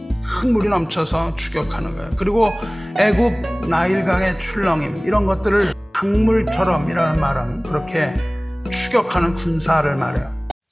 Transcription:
Already playing: C#4
0.10 A1 A2, kick, closed hi-hat
0.43 closed hi-hat
0.60 E3 A3 C#4 E4, cross-stick, closed hi-hat
0.94 closed hi-hat
1.10 G#1 E2, kick, closed hi-hat
1.44 closed hi-hat
1.60 F#1 E3 A3 C#4 E4, cross-stick, closed hi-hat
1.95 closed hi-hat
2.11 E1 E2, kick, closed hi-hat
2.45 G#5, closed hi-hat
2.61 E3 G#3 B3 E4, cross-stick, closed hi-hat
2.96 F#5
3.12 B1 B2 E5, kick, closed hi-hat
3.44 C#5, closed hi-hat
3.61 E3 G#3 B3 E4, cross-stick, closed hi-hat
3.94 B3 E4 E5, closed hi-hat
4.12 E1 E2 B4, kick, closed hi-hat
4.46 closed hi-hat
4.62 E3 G#3 B3 E4 B4, cross-stick, closed hi-hat
4.95 B3 E4, closed hi-hat
5.14 B1 G#2, kick, closed hi-hat
5.46 closed hi-hat
5.63 A2, cross-stick, closed hi-hat
5.96 closed hi-hat
6.14 B1 B2, kick, closed hi-hat
6.47 F#5
6.64 F#3 B3 D#4 F#4, cross-stick, closed hi-hat
6.96 D#5, closed hi-hat
7.14 F#1 F#2 C#5, kick, closed hi-hat
7.47 closed hi-hat
7.65 F#3 B3 D#4 F#4, cross-stick, closed hi-hat
7.98 D#4 F#4, closed hi-hat
8.15 B1 B2 B4, kick, closed hi-hat
8.48 closed hi-hat
8.65 F#3 B3 D#4 F#4, cross-stick, closed hi-hat
8.98 closed hi-hat
9.15 F#1 F#2, kick, closed hi-hat
9.48 closed hi-hat
9.66 F#3 B3 D#4 F#4, cross-stick, closed hi-hat
9.98 D#4 F#4, closed hi-hat
10.16 A1 A2, kick, closed hi-hat

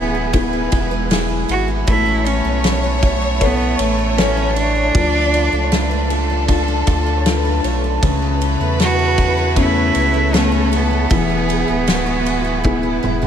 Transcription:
Already playing: D1 E2 E3 G#3 B3 E4 G#4 B4 G#5
0.15 B3
0.33 E2 B3 E4 G#4 B4, kick, ride
0.53 B3
0.72 E1 E4, kick, ride
0.91 G#3
1.10 B3 E4 G#4, snare, ride
1.29 G#3
1.48 G#1 E4 F#4, ride
1.68 B3
1.87 A1 A2 A3 E4 C#5 A5, kick, ride
2.06 C#4
2.25 C#4 E4, ride
2.45 B1 B3
2.64 C#4, snare, ride
2.84 B3
3.02 E4, kick, ride
3.22 C#4
3.40 A2 B3 A4 B4 C#5, kick, ride
3.61 C#4
3.79 A1 A3 E4, ride
3.99 B3
4.17 C#4 A4 B4 C#5, snare, ride
4.37 B3
4.55 D4 E4, ride
4.76 C#4
4.94 D2 F3 D4 F4 A4 D5, kick, ride
5.15 D4
5.34 F4, ride
5.52 C#2 A3
5.64 C#5
5.71 D4 B4, snare, ride
5.91 A3
6.09 F4 A4, ride
6.30 D4
6.48 D4 F4 A4, kick, ride
6.68 D4
6.87 D2 F4, kick, ride
7.06 A3
7.19 C#5
7.25 D4 F4 A4 B4, snare, ride
7.45 A3
7.64 B1 F4 C#5, ride
7.84 D4
8.01 C#2 C#3 E4 B4 C#5, kick, ride
8.22 B3
8.41 E4, ride
8.60 E2 A3
8.80 B3 F#4, snare, ride
8.99 A3
9.18 E4, kick, ride
9.37 B3
9.56 C#3 A3 B3 C#4 E4, kick, ride
9.76 B3
9.94 C#2 E4, ride
10.14 A3
10.33 A3 B3 C#4 A4, snare, ride
10.52 A3
10.72 B3 E4, ride
10.91 B3
11.10 E1 E2 E3 G#4 B4 G#5, kick, ride
11.30 B3
11.49 E4, ride
11.68 D1 G#3
11.87 B3 F#4, snare, ride
12.06 G#3
12.26 E4, ride
12.45 B3
12.63 E2 B3 E4 G#4, kick, high tom
12.83 B3
13.03 E1 E4, mid tom
13.22 G#3, mid tom

